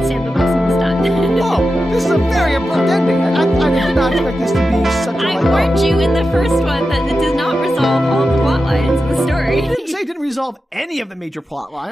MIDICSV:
0, 0, Header, 1, 6, 480
1, 0, Start_track
1, 0, Key_signature, 0, "major"
1, 0, Tempo, 594059
1, 553, Time_signature, 4, 2, 24, 8
1, 7880, End_track
2, 0, Start_track
2, 0, Title_t, "Nylon-string guitar"
2, 0, Program_c, 0, 24
2, 316, Note_on_c, 0, 74, 75
2, 322, Note_on_c, 0, 65, 55
2, 387, Note_off_c, 0, 74, 0
2, 392, Note_off_c, 0, 65, 0
2, 556, Note_on_c, 0, 69, 95
2, 562, Note_on_c, 0, 60, 73
2, 627, Note_off_c, 0, 69, 0
2, 631, Note_off_c, 0, 60, 0
2, 798, Note_on_c, 0, 67, 87
2, 804, Note_on_c, 0, 59, 70
2, 868, Note_off_c, 0, 67, 0
2, 873, Note_off_c, 0, 59, 0
2, 936, Note_on_c, 0, 67, 76
2, 943, Note_on_c, 0, 59, 59
2, 987, Note_off_c, 0, 67, 0
2, 992, Note_off_c, 0, 59, 0
2, 1036, Note_on_c, 0, 69, 88
2, 1042, Note_on_c, 0, 60, 67
2, 1107, Note_off_c, 0, 69, 0
2, 1112, Note_off_c, 0, 60, 0
2, 1277, Note_on_c, 0, 72, 76
2, 1284, Note_on_c, 0, 64, 59
2, 1348, Note_off_c, 0, 72, 0
2, 1353, Note_off_c, 0, 64, 0
2, 1416, Note_on_c, 0, 74, 79
2, 1423, Note_on_c, 0, 65, 62
2, 1467, Note_off_c, 0, 74, 0
2, 1472, Note_off_c, 0, 65, 0
2, 1657, Note_on_c, 0, 76, 77
2, 1663, Note_on_c, 0, 67, 62
2, 1707, Note_off_c, 0, 76, 0
2, 1712, Note_off_c, 0, 67, 0
2, 1895, Note_on_c, 0, 77, 79
2, 1902, Note_on_c, 0, 69, 61
2, 1947, Note_off_c, 0, 77, 0
2, 1952, Note_off_c, 0, 69, 0
2, 2238, Note_on_c, 0, 76, 72
2, 2243, Note_on_c, 0, 67, 55
2, 2308, Note_off_c, 0, 76, 0
2, 2312, Note_off_c, 0, 67, 0
2, 2478, Note_on_c, 0, 69, 98
2, 2484, Note_on_c, 0, 60, 76
2, 2549, Note_off_c, 0, 69, 0
2, 2553, Note_off_c, 0, 60, 0
2, 2717, Note_on_c, 0, 67, 88
2, 2724, Note_on_c, 0, 59, 69
2, 2788, Note_off_c, 0, 67, 0
2, 2792, Note_off_c, 0, 59, 0
2, 2856, Note_on_c, 0, 67, 75
2, 2862, Note_on_c, 0, 59, 60
2, 2907, Note_off_c, 0, 67, 0
2, 2911, Note_off_c, 0, 59, 0
2, 2957, Note_on_c, 0, 69, 87
2, 2963, Note_on_c, 0, 60, 68
2, 3028, Note_off_c, 0, 69, 0
2, 3032, Note_off_c, 0, 60, 0
2, 3197, Note_on_c, 0, 72, 75
2, 3203, Note_on_c, 0, 64, 61
2, 3267, Note_off_c, 0, 72, 0
2, 3272, Note_off_c, 0, 64, 0
2, 3336, Note_on_c, 0, 74, 78
2, 3343, Note_on_c, 0, 65, 60
2, 3387, Note_off_c, 0, 74, 0
2, 3392, Note_off_c, 0, 65, 0
2, 3575, Note_on_c, 0, 76, 81
2, 3582, Note_on_c, 0, 67, 61
2, 3626, Note_off_c, 0, 76, 0
2, 3631, Note_off_c, 0, 67, 0
2, 3815, Note_on_c, 0, 77, 80
2, 3822, Note_on_c, 0, 69, 64
2, 3866, Note_off_c, 0, 77, 0
2, 3872, Note_off_c, 0, 69, 0
2, 4157, Note_on_c, 0, 76, 72
2, 4163, Note_on_c, 0, 67, 56
2, 4227, Note_off_c, 0, 76, 0
2, 4232, Note_off_c, 0, 67, 0
2, 4396, Note_on_c, 0, 69, 95
2, 4402, Note_on_c, 0, 60, 72
2, 4467, Note_off_c, 0, 69, 0
2, 4471, Note_off_c, 0, 60, 0
2, 4638, Note_on_c, 0, 67, 88
2, 4645, Note_on_c, 0, 59, 69
2, 4709, Note_off_c, 0, 67, 0
2, 4714, Note_off_c, 0, 59, 0
2, 4776, Note_on_c, 0, 67, 79
2, 4782, Note_on_c, 0, 59, 59
2, 4827, Note_off_c, 0, 67, 0
2, 4831, Note_off_c, 0, 59, 0
2, 4877, Note_on_c, 0, 69, 86
2, 4883, Note_on_c, 0, 60, 64
2, 4948, Note_off_c, 0, 69, 0
2, 4952, Note_off_c, 0, 60, 0
2, 5117, Note_on_c, 0, 71, 80
2, 5124, Note_on_c, 0, 62, 62
2, 5188, Note_off_c, 0, 71, 0
2, 5193, Note_off_c, 0, 62, 0
2, 5258, Note_on_c, 0, 72, 77
2, 5264, Note_on_c, 0, 64, 58
2, 5308, Note_off_c, 0, 72, 0
2, 5313, Note_off_c, 0, 64, 0
2, 5498, Note_on_c, 0, 74, 78
2, 5505, Note_on_c, 0, 65, 62
2, 5548, Note_off_c, 0, 74, 0
2, 5554, Note_off_c, 0, 65, 0
2, 5738, Note_on_c, 0, 76, 78
2, 5744, Note_on_c, 0, 67, 60
2, 5788, Note_off_c, 0, 76, 0
2, 5793, Note_off_c, 0, 67, 0
2, 6079, Note_on_c, 0, 74, 71
2, 6085, Note_on_c, 0, 65, 54
2, 6149, Note_off_c, 0, 74, 0
2, 6154, Note_off_c, 0, 65, 0
2, 6320, Note_on_c, 0, 69, 98
2, 6327, Note_on_c, 0, 60, 72
2, 6390, Note_off_c, 0, 69, 0
2, 6395, Note_off_c, 0, 60, 0
2, 6560, Note_on_c, 0, 67, 88
2, 6567, Note_on_c, 0, 59, 71
2, 6630, Note_off_c, 0, 67, 0
2, 6635, Note_off_c, 0, 59, 0
2, 6698, Note_on_c, 0, 67, 77
2, 6705, Note_on_c, 0, 59, 62
2, 6749, Note_off_c, 0, 67, 0
2, 6754, Note_off_c, 0, 59, 0
2, 6799, Note_on_c, 0, 69, 88
2, 6805, Note_on_c, 0, 60, 67
2, 6869, Note_off_c, 0, 69, 0
2, 6874, Note_off_c, 0, 60, 0
2, 7039, Note_on_c, 0, 71, 80
2, 7045, Note_on_c, 0, 62, 61
2, 7109, Note_off_c, 0, 71, 0
2, 7114, Note_off_c, 0, 62, 0
2, 7178, Note_on_c, 0, 72, 78
2, 7184, Note_on_c, 0, 64, 61
2, 7228, Note_off_c, 0, 72, 0
2, 7233, Note_off_c, 0, 64, 0
2, 7416, Note_on_c, 0, 74, 82
2, 7422, Note_on_c, 0, 65, 63
2, 7467, Note_off_c, 0, 74, 0
2, 7472, Note_off_c, 0, 65, 0
2, 7658, Note_on_c, 0, 76, 81
2, 7664, Note_on_c, 0, 67, 63
2, 7708, Note_off_c, 0, 76, 0
2, 7713, Note_off_c, 0, 67, 0
2, 7880, End_track
3, 0, Start_track
3, 0, Title_t, "Tine electric piano"
3, 0, Program_c, 1, 4
3, 0, Control_c, 1, 64, 127
3, 0, Note_on_c, 1, 48, 84
3, 0, Note_on_c, 1, 60, 74
3, 0, Note_on_c, 1, 71, 70
3, 0, Note_on_c, 1, 76, 90
3, 269, Note_off_c, 1, 48, 0
3, 276, Note_off_c, 1, 60, 0
3, 283, Note_off_c, 1, 71, 0
3, 290, Note_off_c, 1, 76, 0
3, 290, Note_on_c, 1, 53, 78
3, 303, Note_on_c, 1, 60, 72
3, 317, Note_on_c, 1, 69, 69
3, 324, Control_c, 1, 64, 0
3, 331, Note_on_c, 1, 76, 83
3, 468, Control_c, 1, 64, 127
3, 2189, Note_off_c, 1, 53, 0
3, 2196, Note_off_c, 1, 60, 0
3, 2203, Note_off_c, 1, 69, 0
3, 2210, Note_off_c, 1, 76, 0
3, 2211, Note_on_c, 1, 53, 78
3, 2225, Note_on_c, 1, 60, 69
3, 2239, Note_on_c, 1, 69, 70
3, 2252, Note_on_c, 1, 76, 85
3, 4110, Note_off_c, 1, 53, 0
3, 4117, Note_off_c, 1, 60, 0
3, 4124, Note_off_c, 1, 69, 0
3, 4130, Note_off_c, 1, 76, 0
3, 4372, Note_on_c, 1, 52, 78
3, 4385, Note_on_c, 1, 60, 72
3, 4398, Note_on_c, 1, 71, 75
3, 4404, Control_c, 1, 64, 0
3, 4412, Note_on_c, 1, 76, 91
3, 4549, Control_c, 1, 64, 127
3, 6270, Note_off_c, 1, 52, 0
3, 6277, Note_off_c, 1, 60, 0
3, 6284, Note_off_c, 1, 71, 0
3, 6291, Note_off_c, 1, 76, 0
3, 6292, Note_on_c, 1, 48, 83
3, 6307, Note_on_c, 1, 60, 72
3, 6320, Note_on_c, 1, 71, 72
3, 6333, Note_on_c, 1, 76, 88
3, 7880, Note_off_c, 1, 48, 0
3, 7880, Note_off_c, 1, 60, 0
3, 7880, Note_off_c, 1, 71, 0
3, 7880, Note_off_c, 1, 76, 0
3, 7880, End_track
4, 0, Start_track
4, 0, Title_t, "Horn section"
4, 0, Program_c, 2, 61
4, 3674, Note_on_c, 2, 64, 90
4, 3675, Note_on_c, 2, 57, 83
4, 3675, Note_on_c, 2, 60, 82
4, 3792, Note_off_c, 2, 60, 0
4, 3792, Note_off_c, 2, 64, 0
4, 3793, Note_off_c, 2, 57, 0
4, 3913, Note_on_c, 2, 57, 97
4, 3913, Note_on_c, 2, 60, 91
4, 3913, Note_on_c, 2, 64, 104
4, 4066, Note_off_c, 2, 57, 0
4, 4066, Note_off_c, 2, 60, 0
4, 4067, Note_off_c, 2, 64, 0
4, 7880, End_track
5, 0, Start_track
5, 0, Title_t, "String section"
5, 0, Program_c, 3, 48
5, 0, Note_on_c, 3, 55, 74
5, 0, Note_on_c, 3, 60, 84
5, 0, Note_on_c, 3, 64, 72
5, 0, Note_on_c, 3, 71, 92
5, 281, Note_off_c, 3, 55, 0
5, 281, Note_off_c, 3, 60, 0
5, 281, Note_off_c, 3, 71, 0
5, 311, Note_on_c, 3, 53, 85
5, 311, Note_on_c, 3, 60, 80
5, 311, Note_on_c, 3, 69, 90
5, 4360, Note_off_c, 3, 53, 0
5, 4360, Note_off_c, 3, 60, 0
5, 4360, Note_off_c, 3, 69, 0
5, 4393, Note_on_c, 3, 52, 80
5, 4393, Note_on_c, 3, 60, 76
5, 4394, Note_on_c, 3, 71, 91
5, 7880, Note_off_c, 3, 52, 0
5, 7880, Note_off_c, 3, 60, 0
5, 7880, Note_off_c, 3, 64, 0
5, 7880, Note_off_c, 3, 71, 0
5, 7880, End_track
6, 0, Start_track
6, 0, Title_t, "808-style bass"
6, 0, Program_c, 4, 38
6, 0, Note_on_c, 4, 31, 91
6, 161, Note_off_c, 4, 31, 0
6, 311, Note_on_c, 4, 29, 99
6, 1143, Note_off_c, 4, 29, 0
6, 1271, Note_on_c, 4, 29, 94
6, 1600, Note_off_c, 4, 29, 0
6, 1751, Note_on_c, 4, 36, 94
6, 2080, Note_off_c, 4, 36, 0
6, 2851, Note_on_c, 4, 29, 99
6, 3147, Note_off_c, 4, 29, 0
6, 3193, Note_on_c, 4, 29, 97
6, 3522, Note_off_c, 4, 29, 0
6, 3672, Note_on_c, 4, 36, 89
6, 4001, Note_off_c, 4, 36, 0
6, 4393, Note_on_c, 4, 36, 102
6, 4722, Note_off_c, 4, 36, 0
6, 4771, Note_on_c, 4, 36, 94
6, 5067, Note_off_c, 4, 36, 0
6, 5113, Note_on_c, 4, 35, 88
6, 5442, Note_off_c, 4, 35, 0
6, 5594, Note_on_c, 4, 31, 87
6, 5922, Note_off_c, 4, 31, 0
6, 6693, Note_on_c, 4, 36, 93
6, 6988, Note_off_c, 4, 36, 0
6, 7034, Note_on_c, 4, 36, 89
6, 7362, Note_off_c, 4, 36, 0
6, 7513, Note_on_c, 4, 31, 90
6, 7842, Note_off_c, 4, 31, 0
6, 7880, End_track
0, 0, End_of_file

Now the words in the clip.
Sam, the book's almost done. oh, this is a very abrupt ending. I, I, I did not expect this to be such a I like. Oh, warned you in the first one that it did not resolve all of the plot lines in the story. you didn't say it didn't resolve any of the major plot line.